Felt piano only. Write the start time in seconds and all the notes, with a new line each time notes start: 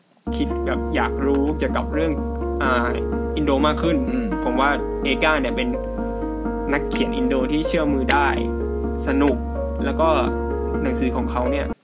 0.27 A#3
0.50 F4
0.74 A#3
0.98 G#4
1.22 A#3
1.46 A#4
1.70 A#3
1.93 C#5
2.17 A#3
2.41 F4
2.65 A#3
2.88 G#4
3.12 A#3
3.36 A#4
3.59 A#3
3.83 C#5
4.07 A#3
4.31 D#4
4.55 A#3
4.79 G#4
5.02 A#3
5.26 A#4
5.50 A#3
5.74 C5
5.98 A#3
6.21 D#4
6.45 A#3
6.69 G#4
6.93 A#3
7.17 A#4
7.41 A#3
7.65 C5
7.88 A#3
8.12 F4
8.36 A#3
8.60 G#4
8.84 A#3
9.08 A#4
9.31 A#3
9.55 C#5
9.79 A#3
10.03 F4
10.26 A#3
10.50 G#4
10.74 A#3
10.98 A#4
11.22 A#3
11.46 C#5
11.70 A#3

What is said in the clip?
คิดแบบอยากรู้เกี่ยวกับเรื่องอ่าอินโดมากขึ้นอืมผมว่าเอกาเนี่ยเป็นนักเขียนอินโดที่เชื่อมือได้สนุกแล้วก็หนังสือของเขาเนี่ย